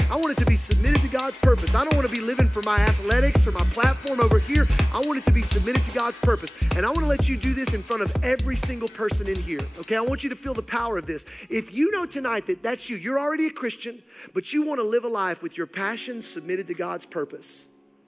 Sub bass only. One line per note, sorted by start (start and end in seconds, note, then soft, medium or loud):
0.71 0.81 B1 medium
0.86 0.93 F#1 loud
1.43 1.62 B1 loud
1.67 1.77 B1 medium
2.78 2.84 A1 medium
3.11 3.30 A1 medium
3.35 3.54 B1 loud
3.59 3.69 B1 medium
4.55 4.65 B1 medium
4.70 4.77 F#1 loud
5.27 5.46 B1 loud
5.51 5.61 B1 medium
6.62 6.69 A1 medium
6.95 7.14 A1 medium
7.19 7.38 B1 loud
7.43 7.53 B1 medium
8.39 8.49 B1 medium
8.54 8.61 F#1 loud
9.11 9.30 B1 loud
9.35 9.45 B1 medium
10.46 10.52 A1 medium
10.79 10.98 A1 medium
11.03 11.22 B1 loud
11.27 11.37 B1 medium
12.23 12.33 E2 medium
12.38 12.91 F#1 loud